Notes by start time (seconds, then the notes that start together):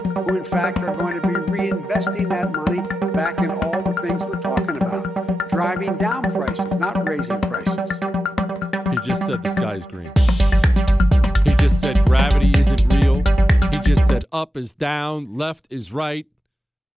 Already playing: A#4
0.05 high tom
0.16 G3
0.28 G3, high tom, claves, high woodblock
0.52 G3, high tom
0.64 G3, high woodblock
0.76 high tom, percussion blips
0.87 G3
1.00 G3, high tom, high woodblock
1.11 claves
1.24 G3, high tom
1.35 G3, high woodblock
1.48 high tom
1.59 G3
1.71 G3, high tom, high woodblock
1.95 G3, high tom, claves
2.07 G3, high woodblock
2.19 high tom
2.30 G3
2.43 G3, high tom, high woodblock
2.54 high woodblock
2.67 G3, high tom, percussion blips
2.78 G3
2.90 high tom, claves, high woodblock
3.02 G3
3.14 G3, high tom
3.26 high woodblock
3.38 G3, high tom
3.49 G3
3.62 high tom, percussion blips, high woodblock
3.73 G3, claves
3.86 G3, high tom
3.97 high woodblock
4.09 G3, high tom
4.21 G3
4.33 high tom, high woodblock
4.45 G3
4.57 G3, high tom, percussion blips, claves
4.68 high woodblock
4.81 G3, high tom
4.92 G3
5.05 high tom, high woodblock
5.16 G3
5.29 G3, high tom
5.40 claves, high woodblock
5.52 G3, high tom
5.64 G3
5.76 high tom, high woodblock
5.88 G3
6.00 G3, high tom
6.12 high woodblock
6.24 G3, high tom, claves
6.35 G3
6.48 high tom, percussion blips, high woodblock
6.59 G3
6.71 G3, high tom
6.83 high woodblock
6.95 G3, high tom
7.07 G3, claves
7.19 high tom, high woodblock
7.30 G3
7.43 G3, high tom, percussion blips
7.54 high woodblock
7.66 G3, high tom
7.78 G3
7.90 high tom, claves, high woodblock
8.02 G3
8.14 G3, high tom
8.26 high woodblock
8.38 G3, high tom, percussion blips
8.49 G3
8.62 high tom, high woodblock
8.73 G3, claves
8.86 G3, high tom
8.97 high woodblock
9.09 G3, high tom
9.21 G3
9.33 high tom, high woodblock
9.45 G3
9.57 G3, high tom, claves
10.16 G3, kick, crash
10.29 high tom, percussion blips
10.40 G1 G3, closed hi-hat, cabasa
10.52 G1 G3, high tom, claves
10.64 finger snap, kick
10.76 G3, high tom
10.88 G1 G3, closed hi-hat
11.00 G1, high tom, high woodblock
11.11 G3, kick
11.24 G1 G3, high tom, percussion blips, cabasa
11.35 G1, closed hi-hat, cabasa, claves, high woodblock
11.48 G1 G3, kick, high tom
11.59 G3, finger snap, kick
11.71 G1, high tom
11.83 G3, closed hi-hat, cabasa
11.95 G1 G3, high tom
12.07 kick
12.19 G3, high tom, percussion blips, claves
12.30 G1 G3, closed hi-hat, cabasa
12.43 G1, high tom
12.54 G3, finger snap, kick
12.67 G3, high tom
12.78 G1, closed hi-hat
12.90 G1 G3, high tom
13.02 G3, kick, claves
13.14 G1, high tom
13.26 G1 G3, closed hi-hat, high woodblock
13.38 G1 G3, high tom
13.49 finger snap, kick
13.62 G1 G3, high tom, cabasa, high woodblock
13.73 G3, closed hi-hat
13.86 G1, high tom, cabasa, claves
13.97 G3, kick
14.09 G3, high tom, percussion blips
14.21 closed hi-hat, cabasa